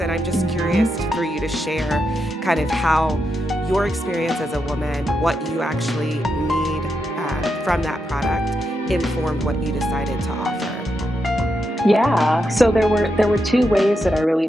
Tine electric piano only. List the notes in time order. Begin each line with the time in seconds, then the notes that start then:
Already playing: G#3 D#4 F4 G5
0.00 C5
1.90 G3 A3 C4 E4 B4
3.07 G#3 A#3
3.12 D#4 F#4 A#4
3.16 B3
5.06 A#3 C#4 F4 G#4 C5
6.24 G#3 D#4 F4
6.29 G4 C5
8.22 A3 C4 E4 G4 A#4
8.32 B4
9.38 G#3 A#3 D#4
9.44 F#3 B3 A#4
11.38 G#3 C4 C#4 F4 A#4
12.54 G#3 C4 D#4
12.60 F4 G4
12.69 G#4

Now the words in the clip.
and i'm just mm-hmm. curious for you to share kind of how your experience as a woman, what you actually need um, from that product informed what you decided to offer. Yeah, so there were there were two ways that I really